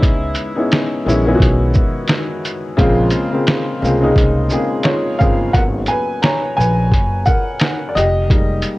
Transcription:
Already playing: upright bass C#2, upright piano G#3 B3 C#4 D#4 E4
0.03 kick, closed hi-hat
0.35 closed hi-hat, shaker
0.56 upright piano G#3 B3 C#4 D#4 E4
0.72 snare, closed hi-hat
1.05 upright bass A#1, upright piano D#3 G#3 B3 C#4 E4, shaker
1.25 upright piano D#3 G#3 B3 C#4 E4
1.35 upright piano F#4
1.40 upright bass B1, kick, closed hi-hat
1.74 kick, shaker
2.08 snare, closed hi-hat
2.45 closed hi-hat, shaker
2.77 upright bass A#1, upright piano C#3 G#3 A#3 C4 F4, kick, closed hi-hat
3.10 closed hi-hat, shaker
3.32 upright piano C#3 G#3 A#3 C4 F4
3.47 snare, closed hi-hat
3.81 upright bass C2, upright piano C#3 G#3 A#3 C4 F4, shaker
4.01 upright piano C#3 G#3 A#3 C4 D#4
4.16 upright bass C2, kick, closed hi-hat
4.50 upright piano C#3 G#3 A#3 C4 G#4, shaker
4.83 upright piano F4 C#5, snare, closed hi-hat
5.19 upright bass G1, upright piano C#3 G#3 A#3 C4 F4 G#4 F5, kick, shaker
5.53 upright bass G#1, upright piano F#3 A#3 B3 C#4 A#4 F#5, kick, closed hi-hat
5.86 upright piano B4 G#5, closed hi-hat, shaker
6.22 upright piano C#5 A#5, snare, closed hi-hat
6.57 upright bass A#1, upright piano B4 G#5, shaker
6.92 upright bass F#1, kick, closed hi-hat
7.26 upright piano A#4 F#5, kick, shaker
7.60 snare, closed hi-hat
7.89 upright piano D5
7.95 upright bass F1, upright piano G4 D#5, closed hi-hat, shaker
8.30 upright piano G3 G#3 A#3 D#4, kick, closed hi-hat
8.62 closed hi-hat, shaker

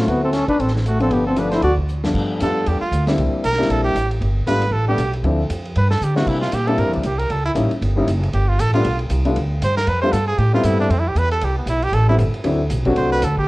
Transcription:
Already playing: grand piano F#3 A3 C4, trombone A3, trumpet F4
0.00 grand piano E4
0.07 upright bass D2, trombone B3, trumpet F#4, ride
0.23 trombone C4, trumpet A4
0.33 trombone C#4, trumpet A4, snare, hi-hat pedal, ride
0.48 trombone D4, trumpet B4, muted upright bass stroke, kick, ride
0.59 upright bass A1, trombone C4, trumpet A4, ride
0.68 snare
0.75 trombone E3, trumpet C4, snare
0.86 trombone A3, trumpet F#4, hi-hat pedal, ride
1.00 grand piano F3 A3 B3 D4, trombone C4, trumpet A4, ride
1.10 upright bass G1, trombone B3, trumpet G4, ride
1.26 trombone C4, trumpet A4
1.36 grand piano F3 A3 B3 D4, trombone D4, trumpet B4, hi-hat pedal, ride
1.50 trombone E4, trumpet C5, snare, ride
1.62 upright bass D2, trombone F#4, trumpet D5, ride
1.77 kick
1.88 hi-hat pedal
2.03 grand piano G2 F3 A3 B3 D4, snare
2.14 upright bass G2, kick, crash
2.40 upright bass F2, grand piano G3 A3 B3 D4 F4, trumpet A4, hi-hat pedal, ride
2.66 upright bass E2, trumpet G4, ride
2.81 trumpet F4, muted upright bass stroke
2.91 upright bass D2, hi-hat pedal, ride
3.07 grand piano G3 A#3 C4 D4 E4, snare, ride
3.18 upright bass C2, ride
3.34 muted upright bass stroke
3.44 upright bass B1, trumpet A#4, hi-hat pedal, ride
3.53 snare
3.58 grand piano G3 A#3 C4 D4 E4, snare
3.69 upright bass A#1, trumpet A4, ride
3.84 trumpet G4
3.95 upright bass A1, hi-hat pedal, ride
4.11 ride
4.21 upright bass G1, ride
4.47 upright bass G#1, grand piano G3 A3 B3 D4 F4, trumpet B4, hi-hat pedal, ride
4.62 ride
4.71 upright bass A1, trumpet A4
4.88 grand piano G3 A3 B3 D4 G4, trumpet G4
4.98 upright bass B1, hi-hat pedal, ride
5.13 ride
5.23 upright bass D2, grand piano F3 A3 C4 D4 E4, ride
5.50 upright bass F2, hi-hat pedal, ride
5.65 ride
5.76 upright bass G2, trumpet B4, ride
5.91 trumpet A4, snare
6.01 upright bass D3, trumpet G4, hi-hat pedal
6.16 grand piano G3 A#3 C4 D4 E4, trumpet F#4, snare
6.27 upright bass C3, trumpet E4, kick, crash
6.41 trumpet F4, snare
6.52 upright bass A#2, trumpet G4, hi-hat pedal, ride
6.67 grand piano G3 A#3 C4 D4 E4, trumpet A4, ride
6.78 upright bass G2, trumpet A#4, ride
6.87 upright bass E2
6.93 upright bass C2, trumpet D4, ride
7.03 upright bass C2, trumpet G4, hi-hat pedal, ride
7.18 trumpet A#4, ride
7.30 upright bass C#2, trumpet A4, ride
7.45 trumpet E4
7.55 upright bass A1, grand piano G3 A#3 C#4 D#4 E4, hi-hat pedal, ride
7.71 muted upright bass stroke, ride
7.81 upright bass G1, ride
7.96 grand piano G3 A#3 C#4 D#4 E4
8.08 upright bass F#1, hi-hat pedal, ride
8.23 ride
8.33 upright bass G1, trumpet G4, ride
8.48 trumpet F4
8.59 upright bass A1, trumpet A4, hi-hat pedal, ride
8.73 grand piano G3 A3 B3 D4 F4, trumpet F4, ride
8.85 upright bass B1, ride
8.99 ride
9.10 upright bass C2, hi-hat pedal, ride
9.25 grand piano G3 A3 B3 D4 F4, ride
9.36 upright bass D2, ride
9.62 upright bass G2, trumpet C5, hi-hat pedal, ride
9.76 trumpet A#4, snare, ride
9.87 upright bass F2, trumpet B4, ride
10.01 grand piano G3 A3 B3 D4 F4, trumpet C5
10.12 upright bass G2, trumpet A4, hi-hat pedal, ride
10.27 trumpet G#4
10.38 upright bass A2, trumpet G4, ride
10.53 grand piano G3 A3 B3 C4 E4, trumpet F4
10.63 upright bass G2, trumpet E4, hi-hat pedal, ride
10.80 trumpet D4
10.90 upright bass F2, trumpet C4, ride
10.99 trumpet E4
11.08 trumpet G4
11.15 upright bass E2, trumpet B4, hi-hat pedal, ride
11.31 trumpet A4, ride
11.41 upright bass C2, trumpet G4, ride
11.58 trumpet B3
11.66 upright bass B1, trumpet E4, hi-hat pedal, ride
11.82 trumpet G4, ride
11.92 upright bass A1, trumpet A4, ride
12.08 grand piano G3 A3 B3 C4 E4, trumpet E4
12.18 upright bass G1, hi-hat pedal, ride
12.34 ride
12.44 upright bass D2, grand piano F#3 A3 C4 D4 E4, ride
12.70 upright bass B1, hi-hat pedal, ride
12.85 grand piano F#3 A3 C4 D4 F#4, kick, ride
12.96 upright bass C2, trumpet C5, ride
13.12 trumpet B4
13.22 upright bass D2, trumpet A4, hi-hat pedal, ride
13.38 trumpet G4, kick

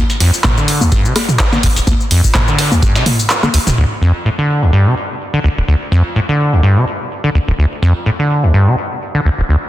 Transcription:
0.10 closed hi-hat, shaker
0.20 acid bass F2, snare, open hi-hat, tambourine
0.34 shaker
0.44 acid bass A2, kick, snare, clap, mid tom, tambourine, high conga, shaker
0.57 acid bass D3, shaker
0.68 open hi-hat, tambourine
0.81 acid bass D2, high conga, shaker
0.92 acid bass G2, kick, tambourine, shaker
1.05 acid bass C3, shaker
1.16 cross-stick, snare, open hi-hat, tambourine, high conga
1.29 mid tom, shaker
1.39 kick, snare, clap, tambourine, shaker
1.53 acid bass D3, snare, high conga, shaker
1.63 acid bass D2, kick, open hi-hat, tambourine
1.76 acid bass D1, closed hi-hat, shaker
1.87 acid bass D2, kick, tambourine, high conga, shaker
2.00 shaker
2.11 acid bass F2, open hi-hat, tambourine
2.24 kick, shaker
2.34 acid bass A2, kick, snare, clap, mid tom, tambourine, high conga, shaker
2.48 acid bass D3, shaker
2.58 snare, open hi-hat, tambourine
2.72 acid bass D2, high conga, shaker
2.82 acid bass G2, kick, tambourine, shaker
2.95 acid bass C3, snare, tambourine, shaker
3.06 mid tom, open hi-hat, high conga
3.19 tambourine, shaker
3.30 snare, clap, tambourine, shaker
3.43 acid bass D3, cross-stick, high conga, shaker
3.54 acid bass D2, open hi-hat, tambourine
3.67 acid bass D1, snare, mid tom, shaker
3.78 acid bass D2
4.02 acid bass F2
4.25 acid bass A2
4.38 acid bass D3
4.62 acid bass D2
4.73 acid bass G2
4.86 acid bass C3
5.33 acid bass D3
5.44 acid bass D2
5.57 acid bass D1
5.68 acid bass D2
5.92 acid bass F2
6.16 acid bass A2
6.29 acid bass D3
6.53 acid bass D2
6.63 acid bass G2
6.76 acid bass C3
7.24 acid bass D3
7.35 acid bass D2
7.48 acid bass D1
7.59 acid bass D2
7.82 acid bass F2
8.06 acid bass A2
8.19 acid bass D3
8.43 acid bass D2
8.54 acid bass G2
8.67 acid bass C3
9.15 acid bass D3
9.25 acid bass D2
9.38 acid bass D1
9.49 acid bass D2

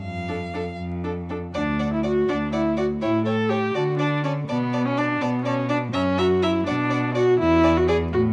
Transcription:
0.02 cello F2, violin F5
0.28 viola D4, violin A4
0.54 viola D4, violin A4
0.78 cello F2
1.04 viola D4, violin A4
1.29 viola D4, violin A4
1.54 cello D2, viola D4, violin D5 F#5
1.79 violin D5 F#5
1.93 viola E4
2.03 viola F#4, violin D5 F#5
2.28 cello D2, viola D4, violin D5 F#5
2.53 viola E4, violin D5 F#5
2.77 viola F#4, violin D5 F#5
3.01 cello A2, viola E4, violin C#5 G5
3.26 viola A4, violin C#5 G5
3.50 viola G4, violin C#5 G5
3.74 cello D3, viola F#4, violin D5 A5
3.99 viola D4, violin D5 A5
4.24 viola C#4, violin D5 A5
4.48 cello B2, viola B3, violin D5 A5
4.73 violin D5 A5
4.85 viola C#4
4.97 viola D4, violin D5 A5
5.21 cello B2, viola B3, violin D5 A5
5.45 viola C#4, violin D5 A5
5.69 viola D4, violin D5 A5
5.93 cello F#2, viola C#4, violin E5 A#5
6.18 viola F#4, violin E5 A#5
6.42 viola E4, violin E5 A#5
6.67 cello B2, viola D4, violin D5 F#5
6.90 violin D5 F#5
7.15 viola F#4, violin D5 F#5
7.39 cello E2, viola E4
7.63 violin D5 G#5
7.77 viola F#4
7.88 viola G#4, violin D5 G#5
8.12 cello A2, viola F#4

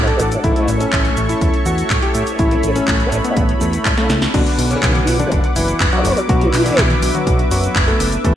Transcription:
Already playing: analog synth bass A1, analog polysynth A3 D4 F#4 A4, analog synth pad A4 D5 F#5 D6
0.07 electric grand piano A4, closed hi-hat
0.19 analog synth bass A1, closed hi-hat, cabasa
0.32 closed hi-hat, cabasa
0.44 analog synth bass A1, analog polysynth A3 C#4 E4 A4, electric grand piano E4, analog synth pad C#5 E5 C#6, kick, closed hi-hat, cabasa
0.56 closed hi-hat
0.68 analog synth bass A1, closed hi-hat, cabasa
0.80 electric grand piano C#4, closed hi-hat, cabasa
0.93 analog synth bass A1, kick, clap, closed hi-hat, cabasa
1.05 closed hi-hat
1.17 analog synth bass A1, analog polysynth A3 C#4 E4 A4, closed hi-hat, cabasa
1.29 electric grand piano E4, closed hi-hat, cabasa
1.41 analog synth bass E2, kick, closed hi-hat, cabasa
1.54 closed hi-hat
1.66 analog synth bass E2, electric grand piano F#4, closed hi-hat, cabasa
1.78 closed hi-hat, cabasa
1.90 analog synth bass A2, kick, clap, closed hi-hat, cabasa
2.02 electric grand piano G4, closed hi-hat
2.15 analog synth bass A2, closed hi-hat, cabasa
2.27 closed hi-hat, cabasa
2.39 analog synth bass A1, analog polysynth A3 C#4 E4 A4, electric grand piano E4, analog synth pad B5, kick, closed hi-hat, cabasa
2.51 closed hi-hat
2.63 analog synth bass A1, closed hi-hat, cabasa
2.76 electric grand piano C#4, closed hi-hat, cabasa
2.88 analog synth bass A1, kick, clap, closed hi-hat, cabasa
3.00 closed hi-hat
3.12 analog synth bass A1, analog polysynth A3 C#4 E4 A4, closed hi-hat, cabasa
3.24 electric grand piano B3, closed hi-hat, cabasa
3.37 analog synth bass A1, kick, closed hi-hat, cabasa
3.49 closed hi-hat
3.61 analog synth bass E2, electric grand piano A3, closed hi-hat, cabasa
3.73 closed hi-hat, cabasa
3.85 analog synth bass A2, kick, clap, closed hi-hat, cabasa
3.98 electric grand piano A3, snare, closed hi-hat
4.10 analog synth bass C#2, snare, closed hi-hat, cabasa
4.22 snare, closed hi-hat, cabasa
4.34 analog synth bass B1, electric grand piano D3 D4, analog polysynth B3 F#4 B4, analog synth pad B4 F#5 D6, kick, closed hi-hat, crash, cabasa
4.46 open hi-hat
4.58 analog synth bass B1, open hi-hat, cabasa
4.71 electric grand piano C#3 C#4, closed hi-hat, cabasa
4.83 analog synth bass B1, kick, clap, closed hi-hat, cabasa
4.95 closed hi-hat, high tom
5.07 analog synth bass B1, analog polysynth B3 D4 F#4 B4, open hi-hat, cabasa
5.20 electric grand piano D3 D4, closed hi-hat, high tom, cabasa
5.32 analog synth bass F#1, kick, closed hi-hat, cabasa
5.44 closed hi-hat
5.56 analog synth bass F#1, electric grand piano E3 E4, open hi-hat, cabasa
5.68 closed hi-hat, cabasa
5.80 analog synth bass F#1, kick, clap, closed hi-hat, cabasa
5.93 electric grand piano F#3 F#4, closed hi-hat
6.05 analog synth bass F#1, open hi-hat, cabasa
6.17 closed hi-hat, cabasa
6.29 analog synth bass B1, electric grand piano F#3 F#4, analog polysynth B3 D4 F#4 B4, analog synth pad E5, kick, closed hi-hat, cabasa
6.41 closed hi-hat
6.54 analog synth bass B1, clap, open hi-hat, cabasa
6.66 electric grand piano E3 E4, open hi-hat, cabasa
6.78 analog synth bass B1, kick, clap, closed hi-hat, cabasa
6.90 closed hi-hat, high tom
7.02 analog synth bass B1, analog polysynth B3 D4 F#4 B4, open hi-hat, cabasa
7.15 electric grand piano F#3 F#4, closed hi-hat, high tom, cabasa
7.27 analog synth bass B1, kick, closed hi-hat, cabasa
7.39 closed hi-hat
7.51 analog synth bass F#1, electric grand piano F#3 F#4, open hi-hat, cabasa
7.64 closed hi-hat, cabasa
7.76 analog synth bass F#1, kick, clap, closed hi-hat, cabasa
7.88 electric grand piano A3 A4, closed hi-hat
8.00 analog synth bass F#1, open hi-hat, cabasa
8.12 closed hi-hat, cabasa
8.24 analog synth bass E2, electric grand piano A3 A4, analog polysynth B3 E4 G4 B4, analog synth pad B5 E6, kick, closed hi-hat, cabasa

